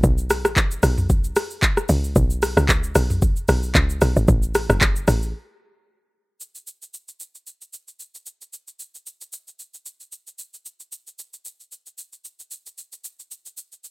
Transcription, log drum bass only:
0.04 B1
0.45 A1
0.83 B1
1.89 C#2
2.16 B1
2.57 C#2
2.95 B1
3.49 B1
3.75 C#2
4.02 B1
4.16 G#1
4.28 A1
4.70 F#1
5.08 A1

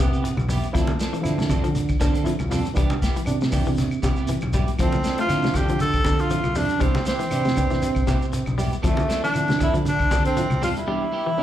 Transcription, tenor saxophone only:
Already playing: B3
4.81 C4
5.20 F4
5.56 G4
5.81 A4
6.21 F4
6.57 D4
6.81 C4
7.08 C4
8.86 A3
9.24 D4
9.63 E4
9.88 D4
10.26 C4
10.64 F4
10.77 E4

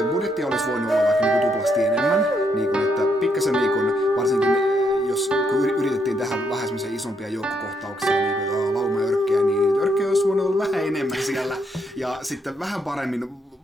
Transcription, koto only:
Already playing: D#4 G4
0.51 D4
1.23 G4
1.97 D4
2.74 D#4
3.54 D4
4.42 G4
5.31 D4
6.31 D#4
7.43 D4
8.02 G4
8.07 D5 G5

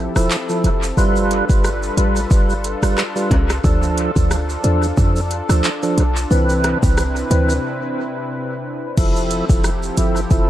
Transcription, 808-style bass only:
0.16 E1
0.64 F1
0.97 G1
1.50 G1
1.97 A1
2.31 G1
2.83 G1
3.31 C2
3.64 D2
4.16 D2
4.64 E2
4.97 F2
5.49 D2
5.98 B1
6.31 C2
6.83 C2
7.31 D2
8.98 F1
9.50 F1
9.97 G1
10.31 F1

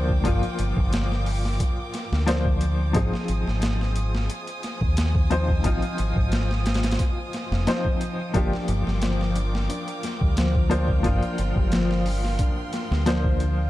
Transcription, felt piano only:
Already playing: F3 A#3 D4 C5
0.24 F3 A#3 D4 F4
2.26 F3 A#3 D4 C5
2.93 F3 C4 D#4 G#4
5.30 F3 C4 D#4 C5
5.64 F3 C4 D#4 F4
7.67 F3 C4 D#4 C5
8.34 F3 A#3 D4 G4
10.70 F3 A#3 D4 C5
11.03 F3 A#3 D4 F4
13.06 F3 A#3 D4 C5

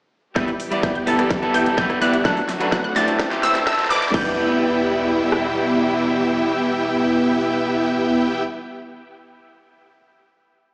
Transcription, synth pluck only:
0.36 G6
0.83 G6
0.95 G6
1.07 A6
1.54 G6
1.78 G6
2.01 F#6
2.25 F#6
2.72 F#6
2.84 F#6
2.96 A6
3.43 E6
3.67 E6
3.90 D6
4.14 G6

